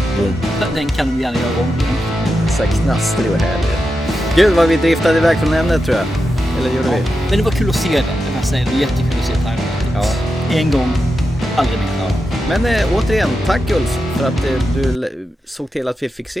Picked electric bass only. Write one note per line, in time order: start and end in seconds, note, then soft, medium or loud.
0.00 0.17 C2 medium
0.22 0.42 E1 medium
0.43 0.64 A1 medium
1.34 1.55 E1 loud
1.57 1.78 E1 medium
1.80 2.23 A1 loud
2.25 2.47 A1 medium
2.48 2.69 G1 medium
2.71 2.92 A1 medium
2.94 3.15 A1 medium
3.17 3.38 A1 medium
3.39 3.61 F2 medium
3.62 4.05 D2 medium
4.08 4.30 A1 medium
4.31 4.96 D2 medium
4.99 5.42 A1 medium
5.46 5.67 E1 medium
5.69 5.90 E1 medium
5.92 6.13 G1 medium
6.15 6.36 E1 medium
6.38 6.80 E1 medium
6.83 7.05 E1 medium
7.06 7.27 F#1 medium
7.30 7.51 E1 medium
7.52 7.73 E1 medium
7.74 7.95 A1 medium
7.98 8.40 G1 medium
8.43 8.64 E1 medium
8.65 8.87 C2 medium
8.89 9.10 E1 medium
9.11 9.33 E1 loud
9.35 9.56 E1 medium
9.58 9.79 G1 medium
9.81 10.02 E1 medium
10.04 10.46 E1 medium
10.50 10.71 E1 medium
10.73 10.94 F#1 medium
10.95 11.16 E1 medium
11.19 11.40 E1 medium
11.42 11.63 A1 medium
11.64 12.06 G1 medium
12.10 12.31 E1 medium
12.33 12.54 C2 medium
12.56 12.77 E1 medium
12.78 12.99 E1 medium
13.01 13.22 E1 medium
13.24 13.45 G1 medium
13.47 13.68 E1 medium
13.70 14.12 E1 medium
14.14 14.36 E1 medium
14.38 14.59 F#1 medium
14.61 14.82 E1 medium
14.83 14.95 E1 medium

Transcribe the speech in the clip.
Boom. Den kan de gärna göra om egentligen. Så här knastrig och härlig den är. Gud vad vi driftade iväg från ämnet tror jag. Eller gjorde Ja. vi? Men det var kul att se den, det var jag säga. Det var jättekul att se Time Bandits. Ja. En gång, aldrig mer. Ja. Men eh, återigen, tack Ulf för att eh, du såg till att vi fick se